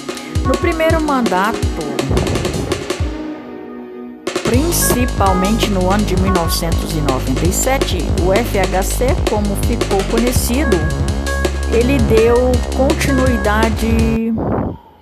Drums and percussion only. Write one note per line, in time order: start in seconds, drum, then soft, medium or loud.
0.09 snare medium
0.17 ride medium
0.35 kick medium
0.35 ride medium
0.45 kick medium
0.54 snare loud
0.54 ride medium
0.63 kick medium
0.72 ride medium
0.90 kick loud
0.90 ride medium
0.99 ride soft
1.08 ride medium
1.26 snare loud
1.26 ride medium
1.36 snare soft
1.44 ride medium
1.54 snare medium
1.63 kick loud
1.63 ride medium
1.81 ride medium
1.99 snare loud
1.99 ride medium
2.09 kick medium
2.17 snare loud
2.17 ride medium
2.27 snare loud
2.27 ride medium
2.35 snare loud
2.35 ride medium
2.45 snare loud
2.45 ride medium
2.54 open hi-hat medium
2.72 snare loud
2.72 ride medium
2.81 snare soft
2.90 snare loud
2.90 ride medium
3.00 kick medium
4.27 snare medium
4.36 snare medium
4.45 snare medium
4.54 kick loud
4.54 crash medium
4.54 ride medium
4.72 ride medium
4.90 snare loud
4.90 ride medium
5.00 kick medium
5.08 ride medium
5.18 kick medium
5.26 kick loud
5.26 ride medium
5.45 open hi-hat medium
5.63 snare loud
5.63 ride medium
5.72 snare soft
5.81 ride medium
5.91 snare medium
5.99 ride medium
6.17 kick loud
6.17 ride medium
6.27 kick loud
6.35 snare loud
6.35 ride medium
6.45 kick medium
6.54 ride medium
6.72 kick loud
6.72 ride medium
6.82 ride soft
6.90 ride medium
7.09 snare loud
7.09 ride medium
7.18 snare soft
7.27 ride medium
7.36 snare medium
7.45 kick loud
7.45 ride medium
7.63 ride medium
7.81 snare loud
7.81 ride medium
7.91 kick medium
8.00 ride medium
8.09 kick loud
8.18 kick loud
8.18 ride medium
8.36 snare loud
8.36 ride medium
8.46 snare soft
8.54 ride medium
8.64 snare loud
8.64 ride medium
8.72 snare soft
8.82 ride medium
8.90 ride medium
9.08 kick loud
9.08 ride medium
9.18 kick loud
9.27 snare loud
9.27 ride medium
9.36 kick medium
9.45 ride medium
9.63 kick loud
9.63 ride medium
9.73 ride soft
9.81 snare loud
9.81 ride medium
9.91 snare loud
9.91 ride medium
9.99 snare loud
9.99 ride medium
10.09 snare soft
10.18 snare loud
10.18 ride medium
10.27 snare loud
10.27 ride medium
10.36 kick loud
10.36 ride medium
10.54 ride medium
10.72 snare loud
10.72 ride medium
10.82 kick medium
10.90 ride medium
11.00 kick medium
11.08 kick loud
11.08 ride medium
11.27 open hi-hat medium
11.45 snare loud
11.45 ride medium
11.54 snare soft
11.63 ride medium
11.72 snare medium
11.81 ride medium
11.99 kick medium
11.99 ride medium
12.09 kick medium
12.17 snare loud
12.17 ride medium
12.27 kick medium
12.36 ride medium
12.54 kick loud
12.54 ride medium
12.63 ride soft
12.72 ride medium
12.90 snare loud
12.90 ride medium
13.00 snare soft
13.08 ride medium
13.18 snare medium
13.26 kick loud
13.26 ride medium
13.45 ride medium
13.63 snare loud
13.63 ride medium
13.72 kick medium
13.81 ride medium
13.91 kick medium
13.99 kick loud
13.99 ride medium